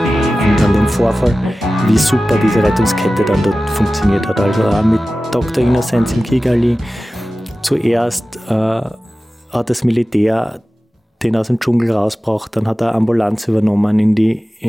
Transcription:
Already playing: B3 E4 G#4
0.04 C#2 E2 B2 E3, maracas
0.23 closed hi-hat, maracas
0.39 B1 E2 B2 E3, maracas
0.58 C#2, kick, snare, closed hi-hat, maracas
0.75 muted distorted electric guitar stroke, maracas
0.92 B1, closed hi-hat
1.11 maracas
1.26 B1, kick, closed hi-hat
1.44 muted distorted electric guitar stroke
1.61 F#2 B2 F#3 B3, closed hi-hat
1.78 closed hi-hat
1.96 G#1 F#4, muted distorted electric guitar stroke, kick, snare, closed hi-hat
2.12 G#4
2.31 B2 F#3 B3, closed hi-hat
2.48 closed hi-hat
2.64 B1 A4, muted distorted electric guitar stroke, kick, closed hi-hat
2.82 F#2 B2 F#3 B3 B4
3.00 closed hi-hat
3.17 B2 F#3 B3
3.32 A4, kick, snare, closed hi-hat
3.51 D2 G#4, muted distorted electric guitar stroke
3.69 snare, closed hi-hat
3.86 closed hi-hat
4.02 E2 F#4, kick, closed hi-hat
4.20 muted distorted electric guitar stroke
4.36 E2 G#2 B2 E3 E4, closed hi-hat
4.54 closed hi-hat
4.71 E2, muted distorted electric guitar stroke, kick, snare, closed hi-hat
5.07 E2 B2 E3, closed hi-hat
5.24 closed hi-hat
5.41 E3, muted distorted electric guitar stroke, kick, closed hi-hat
5.59 C#2 E2 B2 E3
5.76 closed hi-hat
5.93 B1 E2 B2 E3
6.11 kick, snare, closed hi-hat
6.28 C2, muted distorted electric guitar stroke
6.45 snare, closed hi-hat
6.79 B1, kick, closed hi-hat
6.97 muted distorted electric guitar stroke
7.13 F#2 B2 F#3 B3, closed hi-hat
7.31 closed hi-hat
7.48 G#1 F#4, muted distorted electric guitar stroke, kick, closed hi-hat
7.66 G#4
7.83 B2 F#3 B3, closed hi-hat
8.00 closed hi-hat
8.12 B4
8.17 B1 A4, muted distorted electric guitar stroke, kick, closed hi-hat
8.33 F#2 B2 F#3 B3
8.52 closed hi-hat
8.69 B2 F#3 B3
8.86 kick, closed hi-hat
9.04 D#2, muted distorted electric guitar stroke
9.20 B4, closed hi-hat
9.38 closed hi-hat
9.56 E2, kick, closed hi-hat
9.73 muted distorted electric guitar stroke
9.88 E2 G#2 B2 E3, closed hi-hat
10.07 closed hi-hat
10.24 B1, muted distorted electric guitar stroke, kick, closed hi-hat
10.58 E2 B2 E3 C#5, closed hi-hat
10.77 closed hi-hat
10.93 A1, muted distorted electric guitar stroke, kick, closed hi-hat
11.10 F#1 A2 E3 A3
11.29 closed hi-hat
11.45 E2 A2 E3 A3
11.63 kick, closed hi-hat
11.80 A1, muted distorted electric guitar stroke
11.98 high tom
12.16 snare

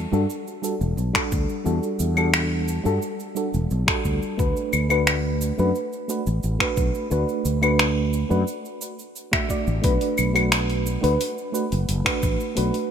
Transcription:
0.12 G2 G3 D4 F#4 A4, cabasa
0.30 cabasa
0.47 cabasa
0.62 G3 D4 F#4 A4, cabasa
0.81 E1, cabasa
0.97 B1, cabasa
1.13 G3 D4 F#4 A4, finger snap, kick
1.32 D2, kick, cabasa
1.49 cabasa
1.64 E2 G3 D4 F#4 A4, cabasa
1.83 cabasa
1.99 E2, cabasa
2.16 G3 D4 F#4 A4, cabasa, claves
2.34 finger snap, cabasa
2.68 cabasa
2.84 G2 G3 D4 F#4 A4, cabasa
3.02 cabasa
3.20 cabasa
3.35 G3 D4 F#4 A4, cabasa
3.54 E1, cabasa
3.71 B1, cabasa
3.86 G3 D4 F#4 A4, finger snap, kick
4.05 D2, kick, cabasa
4.22 cabasa
4.38 D2 A3 D4 F#4 B4, kick, cabasa
4.57 cabasa
4.73 D2, cabasa, claves
4.89 A3 D4 F#4 B4, cabasa, claves
5.07 finger snap, cabasa
5.41 cabasa
5.58 F#2 A3 D4 F#4 B4, cabasa
5.75 cabasa
5.93 cabasa
6.08 A3 D4 F#4 B4, cabasa
6.27 A1, cabasa
6.43 A1, cabasa
6.59 A3 D4 F#4 B4, finger snap, kick
6.77 B1, kick, cabasa
6.95 cabasa
7.10 D2 A3 D4 F#4 B4, cabasa
7.29 cabasa
7.45 D2, cabasa
7.62 A3 D4 F#4 B4, cabasa, claves
7.79 finger snap, cabasa
8.13 cabasa
8.29 F#2 A3 D4 F#4 B4, cabasa
8.48 cabasa
8.65 cabasa
8.81 cabasa
8.99 cabasa
9.16 cabasa
9.32 A3 D4 F#4 E5, finger snap, kick
9.48 A3 D4 F#4 D5, kick, cabasa
9.67 A1, cabasa
9.82 B1 A3 D4 F#4 B4, kick, open hi-hat, cabasa
10.01 open hi-hat, cabasa
10.18 B1, cabasa, claves
10.33 A3 D4 F#4 B4, open hi-hat, cabasa, claves
10.52 finger snap, open hi-hat, cabasa
10.70 open hi-hat
10.86 cabasa
11.01 D2 A3 D4 F#4 B4, open hi-hat, cabasa
11.21 open hi-hat, cabasa
11.38 cabasa
11.52 A3 D4 F#4 B4, cabasa
11.72 F#1, open hi-hat, cabasa
11.89 F#1, open hi-hat, cabasa
12.04 A3 D4 F#4 B4, finger snap, kick, open hi-hat
12.23 A1, kick, cabasa
12.40 cabasa
12.55 B1 A3 D4 F#4 B4, open hi-hat, cabasa
12.74 open hi-hat, cabasa

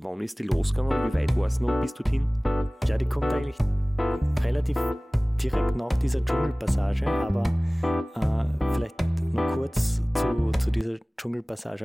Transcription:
0.51 G1, cajon bass
0.74 cajon slap
0.90 B3 D4 F#4 A4, cajon slap
1.13 D2
1.28 B1, cajon bass, cajon slap
1.51 cajon slap
1.67 B3 D4 F#4 A4, cajon slap
2.05 A1, cajon bass
2.28 cajon slap
2.43 G1 B3 D4 F#4 A4, cajon slap
2.82 B1, cajon bass, cajon slap
3.05 F#4 A4, cajon slap
3.21 B3 D4 F#4 A4, cajon slap
3.60 G1, cajon bass
3.82 cajon slap
3.98 B3 E4 F4 A4, cajon slap
4.21 D2
4.37 B1, cajon bass, cajon slap
4.60 cajon slap
4.76 B3 E4 F4 A4, cajon slap
5.14 A1, cajon bass
5.36 cajon slap
5.52 G1 B3 E4 F4 A4, cajon slap
5.90 B1, cajon bass, cajon slap
6.13 F4 A4, cajon slap
6.29 B3 E4 F4 A4, cajon slap
6.68 C2, cajon bass
6.91 cajon slap
7.06 B3 D4 E4 G4, cajon slap
7.29 G2
7.45 E2, cajon bass, cajon slap
7.68 cajon slap
7.83 B3 D4 E4 G4, cajon slap
8.22 D2, cajon bass
8.45 cajon slap
8.60 C2 B3 D4 E4 G4, cajon slap
8.99 E2, cajon bass, cajon slap
9.22 E4 G4, cajon slap
9.37 B3 D4 E4 G4, cajon slap
9.76 A1, cajon bass
10.00 cajon slap
10.15 B3 D4 E4 G4, cajon slap
10.38 D2, cajon slap
10.54 B1, cajon bass, cajon slap
10.77 cajon slap

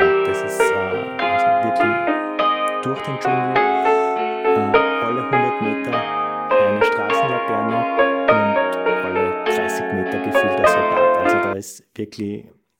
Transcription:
0.00 E3 G3 C4 G4 E5
0.04 G4 A#4
0.60 G3 C4 G4 A#4
0.64 A#4
0.91 C4 G4 A#4
1.19 F3 G#3 C4 F4 G#4 F5
1.79 G#3 C4 F4 G#4
2.07 D#4
2.39 G#2 D#3 G#3 C4 D#4 G#4 D#5
2.96 G#3 C4 D#4 G#4
3.25 D#4 F#4 G#4
3.29 G#3 C4
3.55 A3 C#4 F#4 G#4 A4 F#5
3.85 A4
4.16 A3 C#4 F#4 A4
4.44 C#4 F#4 A4
4.74 G#2 C#3 G#3 C#4 D#4 G#4 A#4 D#5
5.32 G#3 C#4 D#4 G#4
5.62 G#3 C#4 D#4 G#4
5.92 G#2 D#3 A#3 C4 D#4 G#4 D#5
6.49 A#3 C4 D#4 G#4 C5
6.81 A#4
7.09 C#2 C#3 G#3 C#4 F4 A#4 C#5
7.68 G#3 C#4 F4 A#4
7.97 F4 A#4 C#5
8.01 C#4
8.28 F#2 F#3 C#4 D#4 A#4 D#5
8.56 C#5
8.86 F#3 C#4 D#4 A#4
9.15 A4
9.45 F#3 A3 C#4 F#4 A4 G#5
10.06 A3 C#4 F#4 G#4
10.35 F#4 G#4 C#5
10.39 C#4
10.64 F2 D#3 F3 A3 C4 D#4 F4 A4 C5 D#5
10.97 C5
11.24 A3 C4 D#4 F4 A4

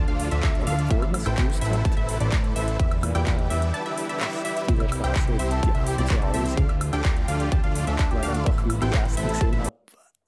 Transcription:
Already playing: A2 D3 F3 D4 F4
0.08 D2 D4 F4 A4 D5 F5, closed hi-hat
0.20 open hi-hat
0.31 D2 D4 F4 A4 D5 E5, closed hi-hat
0.43 D2 D4 F4 A4 D5 E5, kick, clap, closed hi-hat
0.55 closed hi-hat
0.67 D2 D4 F4 A4 D5 F5, open hi-hat
0.79 closed hi-hat
0.90 A1 C3 E3 A3 B3 E4 A4 B4 C5 E5, kick, closed hi-hat
1.02 closed hi-hat, high woodblock
1.14 open hi-hat, high woodblock
1.26 A1 E4 A4 B4 C5 G5, closed hi-hat, high woodblock
1.38 G5, kick, clap, closed hi-hat
1.50 closed hi-hat
1.61 A1 E4 A4 B4 C5 E5, open hi-hat
1.73 closed hi-hat
1.85 A1 E4 A4 B4 C5 A5, kick, closed hi-hat
1.97 A1 E4 A4 B4 C5 E5, closed hi-hat
2.09 open hi-hat
2.20 A1 E4 A4 B4 C5 D5, closed hi-hat
2.32 A2 E4 D5, kick, clap, closed hi-hat
2.44 closed hi-hat
2.56 A1 E4 A4 B4 C5 E5, open hi-hat
2.68 closed hi-hat
2.79 E2 D3 G3 E4 G4 D5 E5, kick, closed hi-hat
2.91 closed hi-hat, high woodblock
3.03 open hi-hat, high woodblock
3.15 E2 E4 G4 B4 D5 G5, closed hi-hat, high woodblock
3.27 E2 E4 G4 B4 D5 G5, kick, clap, closed hi-hat
3.39 closed hi-hat
3.50 E2 E4 G4 B4 D5 E5, open hi-hat
3.62 closed hi-hat
3.74 E4 G4 B4 D5 A5, closed hi-hat
3.86 E4 G4 B4 D5 E5, closed hi-hat
3.98 open hi-hat
4.09 E4 G4 B4 D5 E5, closed hi-hat
4.21 E4 G4 B4 D5 E5, clap, closed hi-hat
4.33 closed hi-hat
4.45 E4 G4 B4 D5 E5, open hi-hat
4.57 closed hi-hat
4.68 C2 C3 E3 C4 E4 G4 C5 E5, kick, closed hi-hat
4.80 closed hi-hat, high woodblock
4.92 open hi-hat, high woodblock
5.04 C2 C4 E4 G4 C5 G5, closed hi-hat, high woodblock
5.16 C2 C4 E4 C5 G5, kick, clap, closed hi-hat
5.27 closed hi-hat
5.39 C2 C4 E4 G4 C5 E5, open hi-hat
5.51 A4, closed hi-hat
5.63 C4 E4 G4 C5 A5, kick, closed hi-hat
5.75 C2 C4 E4 G4 C5 E5, closed hi-hat
5.87 G4, open hi-hat
5.98 C2 C4 E4 G4 C5 D5, closed hi-hat
6.10 C2 C4 E4 C5 D5, kick, clap, closed hi-hat
6.22 A4, closed hi-hat
6.34 C2 C4 E4 G4 C5 E5, open hi-hat
6.46 closed hi-hat
6.57 D2 A2 D3 F3 D4 F4 A4 F5, kick, closed hi-hat
6.69 closed hi-hat, high woodblock
6.81 open hi-hat, high woodblock
6.93 D2 D4 F4 G4 A4 D5 G5, closed hi-hat, high woodblock
7.05 D4 F4 G4 A4 D5 G5, kick, clap, closed hi-hat
7.16 closed hi-hat
7.28 D2 D4 F4 A4 D5 F5, open hi-hat
7.40 G4, closed hi-hat
7.52 D2 D4 G4 A4 D5 A5, kick, closed hi-hat
7.64 D2 D4 F4 A4 D5 F5, closed hi-hat
7.75 open hi-hat
7.87 D2 D4 F4 A4 D5 E5, closed hi-hat
7.99 E5, kick, clap, closed hi-hat
8.11 G4, closed hi-hat
8.23 D2 D4 F4 A4 D5 F5, open hi-hat
8.34 closed hi-hat
8.46 C3 E3 A3 B3 E4 A4 B4 C5 E5, kick, closed hi-hat
8.58 closed hi-hat, high woodblock
8.70 open hi-hat, high woodblock
8.82 A1 E4 A4 B4 C5 G5, closed hi-hat, high woodblock
8.93 A1 E4 B4 C5 G5, kick, clap, closed hi-hat
9.05 closed hi-hat
9.17 A1 E4 A4 B4 C5 E5, open hi-hat
9.29 A4, closed hi-hat
9.41 A1 A5, kick, closed hi-hat
9.53 A1 E4 A4 B4 C5 E5, closed hi-hat
9.64 G4, open hi-hat

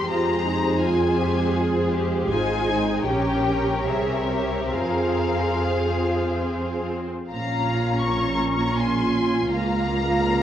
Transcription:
Already playing: G4 C5
0.08 F2 G#3 F4 G#4 A#5
0.44 D#4
0.82 F4 G#5
1.20 G4
1.57 G#4
1.94 G4
2.30 G#1 D#4 F4 C5 G#5
2.69 D#4
3.06 A#1 C#4 G4 A#4 C#5 G5
3.86 C2 C4 G#4 E5
4.29 G4
4.73 F2 F4 G#4 C5 F5
5.61 G#4
7.30 A#1 A#2 C#4 F4 F5 A#5
8.03 A#5 C#6
8.77 G#5 C6
9.50 C#2 A#3 F5 A#5

